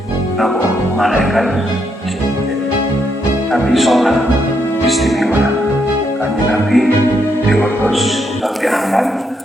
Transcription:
Already playing: B4
0.08 F#1 F#2 G#3 F#4 G#4 C#5 F#5 G#5
0.26 F#2 F#4 G#4 C#5
0.60 F#2 G#4 C#5 G#5
0.78 F#1 F#2 F#4 G#4 C#5
1.12 F#1 F#2 G#3 G#4 C#5 G#5
1.48 F#1 F#2 G#4 F#5
1.65 F#2 G#4 C#5 G#5
2.00 F#2 G#4 F#5
2.18 C#2 C#4 G#4 C#5 E5 G#5
2.36 C#2 G#4 C#5
2.71 C#2 G#4 E5 G#5
2.89 C#2 G#4 C#5
3.23 C#2 E4 G#4 E5 G#5
3.58 C#2 G#4 C#5 E5
3.75 C#2 G#4 E5 G#5
4.11 C#2 G#4 C#5 E5
4.28 C#2 E4 G#4 E5 G#5
4.47 C#2 G#4 C#5
4.81 C#2 G#4 E5 G#5
4.99 C#2 G#4 C#5
5.33 C#2 G#4 E5 G#5
5.68 C#2 G#4 C#5 E5
5.86 C#2 G#4 E5 G#5
6.03 C#4 C#5
6.21 C#2 G#4 C#5 E5
6.38 G#1 G#2 G#3 D#4 G#4 B4 D#5 G#5
6.56 G#2 G#4 B4
6.91 G#2 B4 D#5 G#5
7.09 G#1 G#2 G#4 B4
7.43 G#1 G#2 G#4 B4 D#5 G#5
7.78 G#1 G#2 B4 D#5
7.95 G#2 B4 D#5 G#5
8.13 C#4 C#5
8.31 G#2 B4 D#5

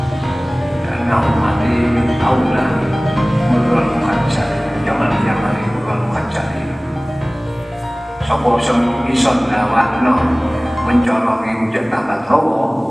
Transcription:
Already playing: D#1 D#2 A#2 D#4 A#4 D#5 G5 A#5
0.11 D#4 D#5
0.23 F1 F2 A#5
0.36 D4 A#4
0.48 G#5
0.61 D4 D5
0.74 D#4 A#4
0.85 F3 D4
0.97 G#5
1.10 D4 D5
1.21 D#1 D#2 A#5
1.35 D#4 A#4
1.48 G5
1.60 D#4 D#5
1.72 A#4
1.84 A#2 D#4
1.96 G5
2.08 D#4 D#5
2.20 G1 G2 A#5
2.34 D#4 A#4
2.45 G5
2.57 D#4 D#5
2.69 A#4
2.81 G3 D#4
2.93 G5
3.06 D#4 D#5
3.16 G#1 G#2 C6
3.28 D#4 C5
3.40 F5
3.52 D#4 D#5
3.65 C5
3.77 D#3 D#4
3.89 F5
4.01 D#4 D#5
4.12 G#1 G#2 A#5
4.25 D4 A#4
4.38 F5
4.50 D4 D5
4.61 D#4 A#4
4.74 G#3 D4
4.86 F5
4.98 D4 D5
5.10 G1 G2 A#5
5.23 D#4 A#4
5.36 G5
5.49 D#4 D#5
5.62 A#2 B5
5.74 D4 B4
5.88 G#5
6.01 D4 D5
6.13 D#1 D#2 A#5
6.28 D#4 A#4
6.43 G5
6.56 D#4 D#5
6.69 A#4
6.83 A#2 D#4
6.96 G5
7.08 D#4 D#5
7.21 A#1
7.34 D4
7.46 A#4
7.59 D5
7.72 F5
7.83 A#5
7.96 F5
8.08 A#4
8.20 D2
8.33 D4
8.45 A#4
8.58 D5
8.70 F5
8.83 A#5
8.95 F5
9.08 A#4
9.20 C2
9.32 D#4
9.45 C5
9.57 D#5
9.69 G5
9.81 C6
9.93 G5
10.05 C5
10.16 D#1 D#2
10.29 D#4
10.42 C5
10.54 D#5
10.65 G5
10.77 C6
10.90 G5
11.02 C5

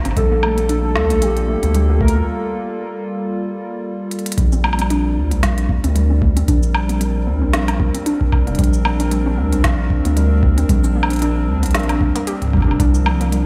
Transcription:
Already playing: F3 A#3 C4 D4
0.05 G1 C4, closed hi-hat, high woodblock
0.11 high woodblock
0.17 A#1 G3 A4, kick, closed hi-hat
0.31 A#3
0.37 A#3 A4
0.43 A3, high woodblock
0.58 A#3, closed hi-hat
0.64 F4
0.69 D4, closed hi-hat
0.96 D2, snare
1.10 A#1 A3, closed hi-hat
1.22 G3 G4, closed hi-hat
1.37 closed hi-hat
1.48 A3
1.63 D2 A#3, closed hi-hat
1.74 G3, closed hi-hat
1.89 A#3
2.01 A3 A#4, kick
2.08 closed hi-hat
2.16 A#3
4.11 closed hi-hat
4.19 closed hi-hat
4.26 closed hi-hat
4.32 closed hi-hat
4.38 A#1 G3, kick, closed hi-hat
4.52 C4, cabasa
4.57 C4
4.64 A#3, high woodblock
4.73 high woodblock
4.79 C4, closed hi-hat, high woodblock
4.86 D4
4.90 D4 A#4, closed hi-hat
5.17 D2
5.31 A#1 A#3, closed hi-hat
5.43 G3, kick, snare, closed hi-hat
5.58 closed hi-hat
5.69 A#3, kick
5.84 D2 C4, closed hi-hat
5.96 G3, closed hi-hat
6.10 C4
6.22 A#3, kick
6.37 C4, closed hi-hat
6.48 A#1 D4, kick, closed hi-hat
6.63 cabasa
6.75 high woodblock
6.89 A#3, closed hi-hat
7.01 G3, closed hi-hat
7.27 D2 A#3
7.42 A#1 C4
7.53 G3, snare, closed hi-hat
7.68 C4, closed hi-hat, high woodblock
7.80 A#3, kick
7.94 C4, closed hi-hat
8.06 D4, closed hi-hat
8.21 kick
8.32 kick, high woodblock
8.47 F1 A#3, closed hi-hat
8.55 A#1, kick, closed hi-hat
8.59 G3, closed hi-hat
8.64 closed hi-hat
8.73 cabasa
8.85 A#3, high woodblock
9.00 C4, closed hi-hat
9.11 G3, closed hi-hat
9.26 C4
9.38 D2 A#3
9.52 A#1 C4, closed hi-hat
9.64 D4, kick, snare, closed hi-hat
9.90 kick
10.05 D2 A#3, closed hi-hat
10.17 G3, closed hi-hat
10.43 A#3, kick
10.58 C4, closed hi-hat
10.69 A#1 G3, kick, closed hi-hat
10.84 C4, cabasa
10.96 A#3
11.03 high woodblock
11.10 C4, closed hi-hat
11.13 closed hi-hat
11.16 closed hi-hat
11.19 D4, closed hi-hat
11.22 closed hi-hat
11.48 D2
11.63 A#1 A#3, closed hi-hat
11.66 closed hi-hat
11.71 snare, closed hi-hat
11.74 G3, closed hi-hat
11.79 closed hi-hat
11.83 closed hi-hat
11.89 closed hi-hat, high woodblock
12.01 A#3, kick
12.16 A#3, closed hi-hat
12.27 G4, closed hi-hat
12.42 kick, closed hi-hat
12.45 kick
12.48 kick
12.51 kick
12.53 G3, kick, high woodblock
12.57 kick
12.61 kick, high woodblock
12.64 F1 D4, kick
12.71 high woodblock
12.80 C2 F3 D4, kick, closed hi-hat
12.94 cabasa
13.06 high tom, high woodblock
13.21 A#3, closed hi-hat
13.32 G3, closed hi-hat

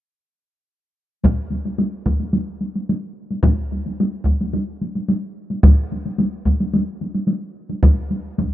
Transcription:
1.24 taiko, taiko high
1.50 taiko high
1.65 taiko high
1.78 taiko high
2.06 taiko, taiko high
2.20 taiko high
2.33 taiko high
2.61 taiko high
2.75 taiko high
2.89 taiko high
3.31 taiko high
3.43 taiko, taiko high
3.72 taiko high
3.86 taiko high
4.00 taiko high
4.25 taiko, taiko high
4.41 taiko high
4.53 taiko high
4.81 taiko high
4.95 taiko high
5.08 taiko high
5.50 taiko high
5.63 taiko, taiko high
5.92 taiko high
6.05 taiko high
6.18 taiko high
6.45 taiko, taiko high
6.60 taiko high
6.73 taiko high
7.01 taiko high
7.14 taiko high
7.27 taiko high
7.69 taiko high
7.83 taiko, taiko high
8.11 taiko high
8.38 taiko, taiko high

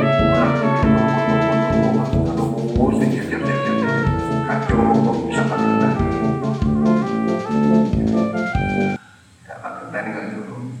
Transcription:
0.00 C#5 E5
0.11 snare
0.16 E2 C#3 A3, kick
0.33 snare
0.37 C#3 A3
0.43 A#4 D5, snare
0.54 snare
0.59 C#3 A3 A4 C#5, snare
0.75 snare
0.80 A1 C#3 A3 E4 A4, kick
0.96 snare
1.05 C#3 A3, snare
1.17 snare
1.25 E2 C#3 A3, snare
1.40 snare
1.48 C#3 A3, snare
1.61 snare
1.70 A1 C#3 A3, kick, snare
1.82 snare
1.91 C#3 A3, snare
2.04 snare
2.11 E2 C#3 A3, kick
2.25 snare
2.34 C#3 A3, snare
2.53 C#3 A3, snare
2.67 snare
2.75 A1, kick
2.97 C#3 A3, snare
3.10 snare
3.19 E2, snare
3.41 C#3 A3 C#5, snare
3.54 snare
3.63 A1, snare
3.77 snare
3.82 C#3 A3 A#4
3.87 snare
3.96 snare
4.04 E2 A4, kick
4.18 snare
4.28 C#3 A3, snare
4.46 C#3 A3, snare
4.61 snare
4.67 A1 G4, kick
4.89 C#3 A3 A4
4.93 snare
5.03 snare
5.12 E2, snare
5.32 C#3 A3 A#4, snare
5.46 snare
5.52 A1 A4
5.57 snare
5.67 snare
5.79 C#3 A3, snare
5.89 snare
5.95 G4
5.99 E2, kick
6.10 snare
6.20 C#3 A3, snare
6.40 C#3 A3 F4, snare
6.49 G4, snare
6.58 D2 F4, kick
6.65 G4
6.75 F4
6.81 F3 A3 G4, snare
6.85 F4
6.95 snare
7.02 G4, snare
7.06 A1
7.26 F3 A3, snare
7.38 snare
7.45 D2 A4
7.50 snare
7.62 snare
7.67 F3 A3
7.73 snare
7.84 snare
7.90 A1, kick
8.06 snare
8.11 F3 A3 D5
8.16 snare
8.32 F3 A3 F5, snare
8.45 snare
8.53 G1 G5, kick
8.68 snare
8.76 G3 A#3, snare
8.88 snare

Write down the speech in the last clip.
mati di tumpuk-tumpuk-tumpuk terus dijajar-jajar-jajar kacau kok bisa pakai tani dan dengan dulu